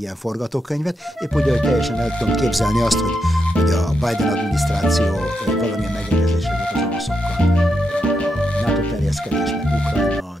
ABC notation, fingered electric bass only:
X:1
M:4/4
L:1/8
Q:1/4=188
K:Dm
V:1 name="Fingered electric bass" clef=bass
z8 | D,,4 A,,,2 A,,,2 | A,,,4 E,,2 E,,2 | D,, z3 D,,2 E,,2 |
A,,, z3 A,,,2 E,,2 | B,,, z3 B,,,2 F,,2 | G,,, z3 G,,,2 A,,,2 | D,, z3 D,,2 A,,,2 |]